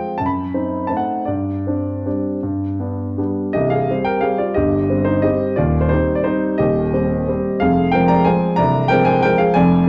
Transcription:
Already playing: G#3 C4 F4 G5
0.18 F#2 A5
0.26 B5
0.54 C4 D#4
0.87 A3 C4 D#4 A5
0.97 F#5
1.25 G2 D5
1.67 C4 D4
2.06 G3 C4 D4
2.43 G2
2.80 B3 D4
3.18 G3 B3 D4
3.53 C1 C2 G4 D#5
3.70 G#4 F5
3.90 G3 C4
4.05 A#4 G5
4.21 G3 C4 G#4 F5
4.38 F4 D5
4.54 G1 G2 G4 D#5
4.90 G3 C4
5.05 D#4 C5
5.22 G3 C4 G4 D#5
5.56 D#1 D#2 F4 D5
5.81 C5
5.89 G3 C4 D#4 C5
6.15 D5
6.24 G3 C4 D#4 C5
6.58 D#1 D#2 G4 D#5
6.93 G3 C4
7.28 G3 C4
7.60 F1 F2 G#4 F5
7.92 F3 G#3 C4 A#4 G5
8.08 D5 A#5
8.25 F3 G#3 C4 C5 G#5
8.56 C1 C2 D5 A#5
8.88 F3 G#3 C4 A#4 G5
9.05 C5 G#5
9.22 F3 G#3 C4 A#4 G5
9.38 G#4 F5
9.54 F1 F2 D5 G#5

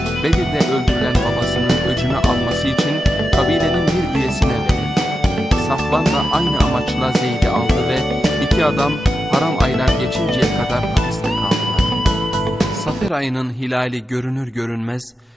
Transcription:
Already playing: E1 E3 B3 E4 F#4 G4 B4 E5
0.06 A3, closed hi-hat
0.33 E1 B3 F#5, kick, closed hi-hat
0.47 muted clean electric guitar stroke
0.60 B3, snare, closed hi-hat, tambourine
0.87 E1 B3 E4 D5, muted clean electric guitar stroke, kick, closed hi-hat
1.01 A3
1.14 G1 E3 B3 E4 F#4 G4 B4 D5, kick, closed hi-hat
1.41 F#1 B3 E4 F#4 G4 E5, muted clean electric guitar stroke, closed hi-hat
1.56 B3
1.69 E1 E3 A3 B3 E4, snare, closed hi-hat, tambourine
1.83 muted clean electric guitar stroke
1.97 D#1 E3 E5, closed hi-hat
2.10 G3
2.23 E1 E3 A3 B3 E4 F#4 G4 D5 D#5, kick, closed hi-hat
2.31 E5
2.51 E1 B3 D5, closed hi-hat
2.65 muted clean electric guitar stroke
2.79 B3, snare, closed hi-hat, tambourine
3.05 G1 B3 E4, muted clean electric guitar stroke, kick, closed hi-hat
3.19 A3
3.32 F#1 E3 B3 E4 F#4 G4 E5, kick, closed hi-hat
3.60 E1 B3 E4 F#4 G4 E5, muted clean electric guitar stroke, closed hi-hat
3.74 B3
3.87 E1 E3 B3 E4 G5, muted clean electric guitar stroke, snare, closed hi-hat, tambourine
4.15 C#2 A3 A5, open hi-hat
4.29 G3
4.41 D2 D3 A3 F4 A4 D5 G5, kick, closed hi-hat
4.45 D4 F#4
4.69 D2 B3 F#5, kick, closed hi-hat
4.83 muted clean electric guitar stroke
4.97 B3, snare, closed hi-hat, tambourine
5.24 F#2 G5, muted clean electric guitar stroke, kick, closed hi-hat
5.38 A3
5.51 E2 D3 A3 B3 D4 F#4 A4 D5 A5, kick, closed hi-hat
5.78 D2 F#4 A4 D5 A5, muted clean electric guitar stroke, closed hi-hat
5.92 B3
6.05 D2 D3 A3 D4 B5, snare, closed hi-hat, tambourine
6.20 muted clean electric guitar stroke
6.33 C#2, closed hi-hat
6.47 F#3
6.60 D2 D3 A3 D4 F#4 A4 D5 A5, kick, closed hi-hat
6.88 D2 B3 F#5, closed hi-hat
7.02 muted clean electric guitar stroke
7.15 B3, snare, closed hi-hat, tambourine
7.41 F#2 A3 D4, muted clean electric guitar stroke, kick, closed hi-hat
7.56 A3
7.69 E2 D3 A3 B3 D4 F#4 A4 D5 F#5, kick, closed hi-hat
7.96 D2 F#4 A4 C#5, muted clean electric guitar stroke, closed hi-hat
8.04 D5
8.11 B3
8.23 D2 D3 A3 D4 D5, muted clean electric guitar stroke, snare, closed hi-hat, tambourine
8.50 A1 A2 E3 A3 E4 A4 B4, kick, closed hi-hat
8.54 A2
8.65 G3
8.79 A3, closed hi-hat
9.06 A1 B3 F#5, kick, closed hi-hat
9.20 muted clean electric guitar stroke
9.33 B3, snare, closed hi-hat, tambourine
9.60 A1 E5, muted clean electric guitar stroke, kick, closed hi-hat
9.74 A3
9.87 B1 A2 E3 A3 B3 E4 A4 D5 E5, kick, closed hi-hat
10.15 A1 E4 A4 B4, muted clean electric guitar stroke, closed hi-hat
10.29 B3
10.33 D5
10.42 G1 A2 E3 A3 F#5, snare, closed hi-hat, tambourine
10.56 muted clean electric guitar stroke
10.69 G#1 A2 G5, closed hi-hat
10.83 G3
10.96 A1 A2 E3 A3 E4 A4 B4 A5, kick, closed hi-hat
11.24 A1 B3 B5, closed hi-hat
11.38 muted clean electric guitar stroke
11.51 A3, snare, closed hi-hat, tambourine
11.78 B1 E3 A3, muted clean electric guitar stroke, kick, closed hi-hat
11.92 B3
12.05 A1 A2 E3 G3 A3 E4 A4 B4, kick, closed hi-hat
12.33 G1 E4 A4 B4, muted clean electric guitar stroke, closed hi-hat
12.47 A3
12.59 G1 A2 E3 A3, muted clean electric guitar stroke, snare, closed hi-hat, tambourine
12.88 A1 B3, open hi-hat
13.01 B1 A3

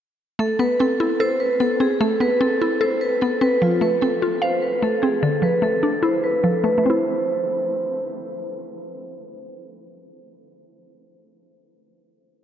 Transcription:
0.39 A3 A4
0.59 B3 B4
0.79 C4 A4
1.00 E4
1.20 A4 C5
1.40 B4
1.60 B3 A4
1.80 C4 G#4
2.01 A3 A4
2.20 B3 B4
2.41 C4 A4
2.61 E4
2.81 A4 C5
3.01 B4
3.21 B3 A4
3.41 C4 B4
3.62 F3 F4
3.81 A3 B4
4.02 C4 A4
4.22 F4
4.42 C5 F5
4.62 B4
4.82 A3 A4
5.02 C4 G#4
5.23 D3 A4
5.42 F3 B4
5.62 A3 A4
5.83 D4
6.03 E4 C5
6.24 B4
6.44 F3 A4
6.64 A3 B4
6.78 A3
6.84 C4 C5
6.90 E4

